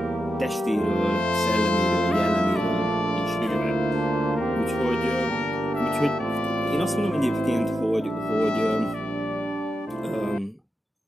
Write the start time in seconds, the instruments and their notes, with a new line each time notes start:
Already playing: tuba E2, french horn G3, trombone A#3, flugelhorn G4, trumpet A#4
0.31 flugelhorn G4
0.74 tuba F2, trombone A3, french horn A3, flugelhorn F4, trumpet C5
1.66 french horn A3, trombone F4, flugelhorn A4
2.11 flugelhorn E4, trumpet E5
2.56 tuba A#1, trombone D4, flugelhorn F4, trumpet D5
3.03 flugelhorn F4
3.47 tuba D2, french horn A#3, trombone E4, flugelhorn F4, trumpet C5
3.93 trombone D4
4.37 tuba E2, trombone C4, flugelhorn G4, trumpet A#4
4.83 trombone A#3, flugelhorn G4
5.29 tuba G1, french horn A#3, trombone D4, flugelhorn G4
5.75 trumpet E5
6.19 tuba A1, french horn A3, trombone C4, flugelhorn F4, trumpet D5
6.66 french horn G3
7.11 french horn C4, trombone E4, flugelhorn E4, trumpet C5
8.02 tuba A#1, french horn G3, trombone D4, flugelhorn D4, trumpet E5
8.49 trombone C4
8.94 french horn G3, trombone D4, flugelhorn D4, trumpet D5
9.87 tuba C2, french horn A3, trombone E4, flugelhorn F4, trumpet C5
10.34 trombone F4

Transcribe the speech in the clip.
testéről, szelleméről, jelleméről, és így tovább. Úgyhogy, úgyhogy én azt mondom egyébként, hogy, hogy um,